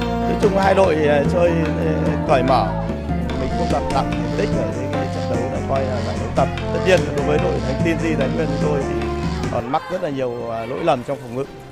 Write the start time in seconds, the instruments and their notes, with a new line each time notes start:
Already playing: fingered electric bass A#1, upright piano F3 F4 F5
0.00 trombone A#3, high bongo, high conga
0.22 upright piano F3 F4 F5, high bongo, high conga
0.41 upright piano A3 A4 A#4, trombone D4, high bongo, high conga
0.62 fingered electric bass F2, upright piano F3 F4 F5, trombone C4, high bongo, high conga
0.84 high bongo, high conga, low conga
0.97 trombone A3
1.03 upright piano A3 A4 A#4, trombone A#3, high conga
1.24 fingered electric bass E2, upright piano A#3 A4 A#4, high bongo, low bongo, high conga
1.44 trombone D4, high bongo, high conga
1.66 upright piano G3 G4 G5, high bongo, high conga
1.84 trombone D4, high bongo, high conga
2.06 upright piano A#3 A#4 D5, high bongo, high conga
2.26 fingered electric bass A1, upright piano G3 G4 G5, trombone E4, high bongo, high conga
2.48 high bongo, high conga
2.68 upright piano C#4 C#5 E5, high conga
2.88 fingered electric bass D2, high bongo, low bongo, high conga
3.09 upright piano F3 F4 F5, high bongo, high conga
3.29 trombone A3, high bongo, high conga, long guiro
3.50 upright piano F3 F4 F5, trombone A#3, high bongo, high conga
3.70 upright piano A3 A4 C5, trombone C4, high bongo, high conga, short guiro
3.90 fingered electric bass A1, upright piano F3 F4 F5, trombone D4, high bongo, high conga, short guiro
4.11 high bongo, high conga, low conga, long guiro
4.32 upright piano A3 A4 C5, high conga
4.52 fingered electric bass G1, upright piano A3 A4 C5, trombone E4, high bongo, low bongo, high conga, short guiro
4.72 trombone D4, high bongo, short guiro
4.92 upright piano F3 F4 F5, trombone C4, high bongo, high conga, long guiro
5.14 trombone C4, high bongo, high conga
5.34 upright piano A#3 A#4 D5, high bongo, high conga, short guiro
5.54 fingered electric bass F#1, upright piano F#3 F#4 F#5, trombone G#3, high bongo, high conga, short guiro
5.75 high bongo, high conga, long guiro
5.95 upright piano A#3 A#4 C#5, high conga
6.15 fingered electric bass F1, high bongo, low bongo, high conga, short guiro
6.36 upright piano F3 F4 F5, high bongo, high conga, short guiro
6.56 trombone A3, high bongo, high conga, long guiro
6.77 upright piano F3 F4 F5, high bongo, high conga
6.97 upright piano A3 A4 C5, trombone D4, high bongo, high conga, short guiro
7.18 fingered electric bass C2, upright piano F3 F4 F5, trombone C4, high bongo, high conga, short guiro
7.38 high bongo, high conga, low conga, long guiro
7.59 upright piano A3 A4 C5, trombone A3, high conga, low conga
7.79 fingered electric bass A1, upright piano A3 A4 C5, high bongo, low bongo, high conga, short guiro
7.99 trombone A#3, high bongo, short guiro
8.19 upright piano D#3 D#4 D#5, high bongo, high conga, long guiro
8.40 trombone C4, high bongo, high conga
8.60 upright piano G3 G4 A4, high bongo, high conga, short guiro
8.80 fingered electric bass D2, upright piano D3 D4 D5, trombone F4, high bongo, high conga, short guiro
9.01 high bongo, high conga, long guiro
9.22 upright piano F#3 F#4 A#4, high conga
9.42 fingered electric bass G1, high bongo, low bongo, high conga, short guiro